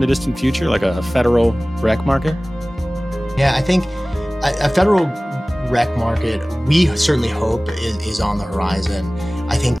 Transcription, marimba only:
3.12 3.28 G#4 medium
3.46 3.62 D#4 medium
3.80 3.96 G#5 medium
4.14 4.30 G#4 loud
4.65 4.80 G#4 medium
4.82 4.98 C5 medium
5.83 5.98 G#4 medium
6.17 6.32 D#4 medium
6.51 6.66 G#5 medium
6.84 7.00 G#4 loud
7.35 7.50 G#4 loud
7.51 7.67 C5 medium
8.53 8.68 G#4 medium
8.86 9.01 D4 medium
9.19 9.35 G#5 medium
9.53 9.69 G#4 loud

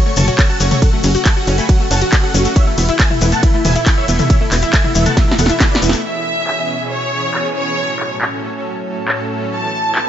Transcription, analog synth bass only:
0.17 0.30 F#1 loud
0.60 0.74 F#1 medium
1.04 1.17 F#1 loud
1.47 1.61 F#1 loud
1.91 2.04 F#1 loud
2.34 2.47 F#1 medium
2.78 2.91 E1 loud
3.21 3.34 E1 loud
3.65 3.78 E1 loud
4.08 4.21 E1 medium
4.52 4.65 E1 loud
4.95 5.08 E1 loud
5.39 5.52 E1 loud
5.82 5.95 E1 loud

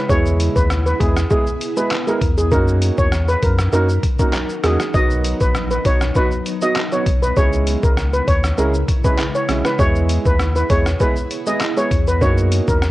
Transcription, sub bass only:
0.09 0.49 E2 loud
0.56 0.94 D#2 medium
1.00 1.26 E2 loud
2.21 2.53 E2 medium
2.52 2.91 F#2 loud
2.98 3.36 E2 medium
3.43 3.69 F#2 loud
3.73 3.99 F#2 loud
4.64 4.78 E2 loud
4.94 5.34 B1 loud
5.41 5.79 A#1 medium
5.85 6.11 B1 loud
7.06 7.32 B1 medium
7.37 7.76 C#2 loud
7.83 8.21 C#2 medium
8.28 8.54 D#2 loud
8.58 8.84 C#2 loud
9.49 9.63 B1 medium
9.79 10.19 E2 loud
10.26 10.64 D#2 medium
10.70 10.96 E2 loud
11.91 12.23 E2 medium
12.21 12.61 F#2 loud
12.68 12.91 E2 medium

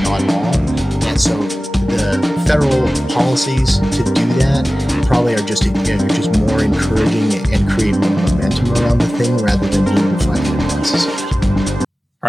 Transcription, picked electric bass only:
0.06 0.12 D4 medium
0.19 0.28 C4 medium
0.29 0.36 F3 medium
0.44 0.66 F3 medium
0.68 1.14 C4 medium
1.26 1.32 F3 medium
1.75 1.85 G3 medium
1.88 1.96 G3 medium
1.99 2.05 D4 medium
2.12 2.22 C4 loud
2.23 2.29 F3 medium
2.36 2.59 F3 medium
2.60 3.07 C4 medium
3.20 3.26 F3 medium
3.68 3.78 G3 medium
3.82 3.90 G3 medium
3.92 3.98 D4 medium
4.06 4.15 C4 loud
4.16 4.23 F3 medium
4.30 4.53 F3 medium
4.54 5.01 C4 medium
5.13 5.19 F3 medium
5.61 5.72 G3 medium
5.75 5.83 G3 medium
5.85 5.92 D4 medium
6.00 6.09 C4 medium
6.10 6.16 F3 medium
6.24 6.47 F3 medium
6.48 6.95 C4 medium
7.06 7.13 F3 medium
7.55 7.66 G3 medium
7.69 7.77 G3 medium
7.79 7.85 D4 medium
7.93 8.02 C4 loud
8.03 8.10 F3 medium
8.17 8.40 F3 medium
8.42 8.88 C4 medium
9.00 9.07 F3 medium
9.48 9.59 G3 medium
9.62 9.70 G3 medium
9.73 9.79 D4 medium
9.86 9.96 C4 loud
9.97 10.03 F3 medium
10.11 10.34 F3 medium
10.35 10.82 C4 medium
10.94 11.00 F3 medium
11.42 11.53 G3 medium
11.56 11.64 G3 medium
11.67 11.73 D4 medium
11.81 11.85 C4 loud

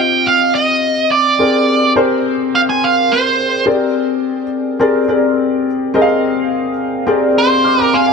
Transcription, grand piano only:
0.00 1.39 C4 medium
0.00 1.41 F4 medium
0.00 1.39 G4 medium
0.00 1.41 D#5 medium
1.39 1.77 C4 medium
1.39 1.77 G4 medium
1.39 1.78 G#4 medium
1.39 1.78 A#4 medium
1.39 1.78 D5 medium
1.96 2.72 C4 medium
1.96 2.72 G4 medium
1.96 2.72 G#4 medium
1.96 2.73 A#4 medium
1.96 2.73 C5 loud
3.66 4.42 C4 medium
3.66 4.42 G4 medium
3.66 4.43 G#4 medium
3.66 4.43 A#4 medium
3.66 4.43 D5 medium
4.80 4.99 C4 loud
4.80 4.99 G4 medium
4.80 4.99 G#4 medium
4.80 4.99 A#4 medium
4.80 5.00 D5 loud
5.08 5.65 C4 medium
5.08 5.66 G4 medium
5.08 5.66 G#4 medium
5.08 5.66 A#4 medium
5.08 5.66 D5 loud
5.94 6.70 C4 loud
5.94 6.70 G4 medium
5.94 6.70 G#4 medium
5.94 6.71 A#4 medium
5.94 6.01 D#5 medium
6.02 6.74 F5 loud
7.07 7.26 C4 loud
7.07 7.26 G4 medium
7.07 7.26 G#4 medium
7.07 7.27 A#4 medium
7.07 7.27 D5 loud
7.64 7.78 D6 medium
7.64 7.78 F6 medium
7.79 7.93 A#5 medium
7.79 7.92 D6 medium
7.93 8.05 G#5 medium
7.93 8.07 C6 medium
8.07 8.12 F5 soft
8.07 8.12 G#5 medium

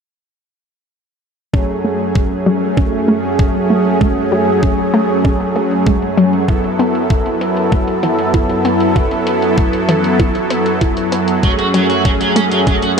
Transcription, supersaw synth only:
1.53 11.39 F#2 medium
1.53 6.44 F#3 medium
1.53 6.44 A3 medium
1.53 6.44 C#4 medium
1.53 6.44 G#4 medium
6.48 13.00 F#3 medium
6.48 11.39 B3 medium
6.48 11.39 E4 medium
6.48 11.39 A4 medium
11.43 13.00 F#2 medium
11.43 13.00 A3 medium
11.43 13.00 C#4 medium
11.43 13.00 G#4 medium

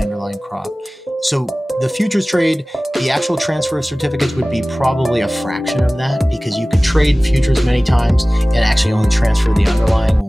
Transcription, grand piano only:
0.02 0.18 C5 loud
0.23 0.62 B4 medium
0.65 0.80 A4 medium
1.07 1.46 C5 medium
1.49 1.64 D5 medium
1.70 1.85 C5 loud
1.90 2.30 B4 medium
2.33 2.48 C5 medium
2.74 3.14 D5 medium
3.16 3.32 C5 medium
3.37 3.53 D5 medium
3.58 3.98 C5 medium
4.00 4.16 B4 medium
4.42 4.82 D5 medium
4.84 5.00 E5 medium
5.05 5.21 D5 medium
5.26 5.66 C5 medium
5.68 5.84 D5 medium
6.10 6.49 E5 medium
6.52 6.68 E5 medium

